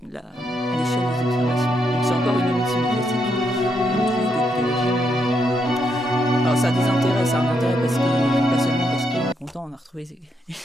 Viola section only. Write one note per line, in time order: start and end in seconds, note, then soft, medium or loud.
0.36 1.43 B3 soft
1.47 1.81 D4 soft
1.83 2.18 D4 soft
2.21 2.56 C#4 soft
2.55 2.89 B3 soft
2.90 3.25 A3 soft
3.25 3.59 G3 soft
3.60 3.94 G3 soft
3.94 4.29 A3 soft
4.29 5.66 B3 soft
5.67 6.73 D4 soft
6.74 7.10 C#4 soft
7.11 7.51 B3 soft
7.52 7.93 A#3 soft
7.92 8.93 C#4 soft
9.13 9.32 F#3 soft
9.13 9.32 B3 soft